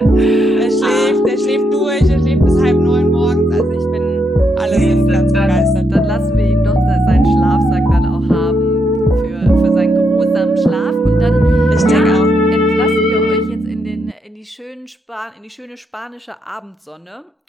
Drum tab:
HH |x-xx-x|x-xx-x|x-xx-x|x-xx-x|
SD |---r--|---r--|---o--|---o--|
BD |o----o|o----o|------|o-o--o|

HH |x-xx-x|------|
SD |---o--|------|
BD |o----o|------|